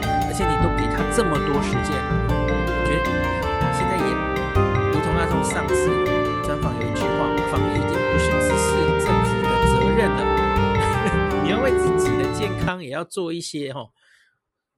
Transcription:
0.02 A1 A3 D4 G5, claves
0.20 F#5, muted nylon-string guitar stroke, high conga
0.39 A1 A4, high conga
0.59 G1 D3 A3 D4 F#4, high conga
0.78 A3 D4 F#4, high conga, claves
0.97 D3 G3 A#3 D4 G4 A4, high conga
1.16 high conga
1.34 G3 A#3 D4 A4, high conga, claves
1.53 D2 G3 A#3 D4 F4 A4 D5, high conga
1.58 D#4
1.64 F4
1.73 G4, high conga, low conga, claves
1.91 A4, muted nylon-string guitar stroke, high conga
2.10 A#1 G3 A#3 D4 A4, high conga
2.28 G3 A#3 D4 A4 C5 D5, high conga
2.48 D3 A#3 C4 F4, high conga, claves
2.67 F4, high conga
2.85 D3 A#3 C4 F4, high conga
3.04 F2 A#3 C4 D4 F4, claves
3.23 A#4, high conga
3.41 D2 A4 D5, muted nylon-string guitar stroke, high conga
3.60 C2 D3 A#3 C4 F4, high conga
3.80 A#3 C4 F4, high conga, claves
3.98 C3 D#3 G3 C4 D#4 G4, high conga
4.18 high conga
4.36 D#3 G3 C4 G4 C5, high conga, claves
4.55 G2 D#3 G3 C4 F4 G4 D#5, high conga
4.74 G4, high conga, low conga, claves
4.93 A4 C5, muted nylon-string guitar stroke, high conga, low conga
5.11 D2 D#3 G3 C4 G4, high conga
5.31 D#3 G3 C4 G4 A#4 D5, high conga
5.50 D3 A3 D4 F#4 A4, high conga, claves
5.68 F#4 C5, high conga
5.87 D3 A3 D4 F#4 D5, high conga
6.06 A1 A3 D4 F#4 D5, claves
6.25 A4, high conga
6.43 A1 D5, muted nylon-string guitar stroke, high conga
6.62 G1 D3 A3 D4 F#4 A4, high conga
6.81 A3 D4 F#4, high conga, claves
6.94 C5
6.99 D3 F3 A#3 D4 G4 A#4, high conga
7.20 high conga
7.36 F3 A#3 D4 G4, high conga, claves
7.55 G2 F3 A#3 D4 G4 A4 D5, high conga
7.75 A#4, high conga, low conga, claves
7.94 G4 C5, muted nylon-string guitar stroke, high conga
8.12 D#2 F3 A#3 D4 G4, high conga
8.31 F3 A#3 D4 G4 D#5
8.50 D#3 G3 A#3 D#4 G4 A#4, high conga, claves
8.69 G4, high conga
8.87 G3 A#3 D#4 G4, high conga
9.06 A#1 G3 A#3 D#4 G4 A4, claves
9.25 A#4, high conga
9.43 A#1 A#4 D#5, muted nylon-string guitar stroke, high conga
9.62 C2 G3 A#3 D#4 G4 A#4, high conga
9.81 G3 A#3 D#4 G4, high conga, claves
9.99 C3 D#3 G3 D4 G4, high conga
10.19 A4, high conga
10.37 D#3 G3 D4 G4 C5, high conga, claves
10.55 G2 D#3 G3 G4 A#4 D#5, high conga
10.75 A4, high conga, low conga, claves
10.93 G4 C5, muted nylon-string guitar stroke, high conga, low conga
11.11 D2 D#3 G3 D4 G4, high conga
11.30 D#3 G3 D4 F#4 G4 D5
11.48 D3 A3 D4 F#4, high conga, claves
11.68 F#4, high conga
11.86 D3 A3 D4 F#4, high conga
12.05 A1 A3 D4 F#4, claves
12.24 A4, high conga
12.43 D5, muted nylon-string guitar stroke, high conga
12.60 G1 D3 A3 D4 F#4 A4, high conga

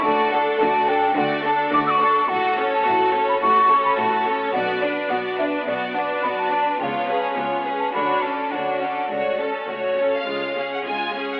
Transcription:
0.03 D2 D3 A3 F#4 D5 A5
0.31 D4 A4 F#5
0.59 D2 D3 A3 F#4 D5 A5
0.87 D4 A4 G5
1.15 D2 D3 A3 F#4 D5 F#5
1.43 D4 A4 A5
1.72 D2 D3 A3 F#4 D5 D6
1.87 E6
1.91 C#6
2.00 D4 A4
2.29 A1 A2 A3 F#4 A4 F#5
2.57 C#4 A4 C#5
2.73 A5
2.85 A1 A2 A3 F#4 A4
3.13 C#4 A4 C#5
3.29 B5
3.41 A1 A2 A3 F#4 A4 C#6
3.70 C#4 A4 C#5
3.85 B5
3.97 A1 A2 A3 F#4 A4 A5
4.25 C#4 A4 C#5
4.53 B1 B2 B3 F#4 D5 F#5
4.81 D4 B4 D5
5.10 B1 B2 B3 F#4 D5 F#5
5.39 D4 B4 E5
5.66 B1 B2 B3 F#4 D5
5.94 D4 B4 F#5
6.23 B1 B2 B3 F#4 D5 B5
6.38 A5
6.51 D4 B4
6.79 C#2 C#3 B3 F4 C#5 G5
6.84 F5
7.09 C#4 G#4 B4
7.23 G#5
7.37 C#2 C#3 B3 F4 C#5
7.65 C#4 G#4 B4
7.80 A5
7.93 D2 D3 D4 F#4 C#5 B5
8.22 C#4 D4 A4 A5
8.51 D2 D3 D4 F#4 C#5 F#5
8.80 C#4 D4 A4 F#5
9.10 C#2 C#3 A3 F#4 C#5 D5
9.39 C#4 A4
9.68 C#2 C#3 A3 F#4 C#5
9.98 C#4 A4
10.14 F5
10.27 C#2 C#3 G#3 F4
10.56 C#4 G#4
10.73 F#5
10.85 C#2 C#3 G#3 F4 G#5
11.15 C#4 G#4
11.32 F#5

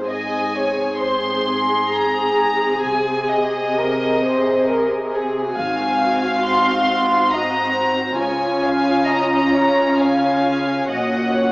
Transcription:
Already playing: G#2
0.06 C4 G#4 D#5 G#5
0.56 C#5
1.00 C5 C6
1.48 G#4
1.92 A#5
2.84 C2 C3 G#5
3.30 D#5
3.77 A#4
4.24 C5
4.69 A#4
5.14 G#4
5.54 G#1 G#2 C4 F#4 F5 G#5
6.43 C6
7.32 D#5 A#5
7.76 C5
8.18 C#2 C#3 C#4 F4 C#5 G#5
8.64 F5
9.08 D#5 A#5
9.55 C#5
9.99 F5 G#5
10.89 A#1 A#2 F#4 D#5 F#5
11.35 C#5

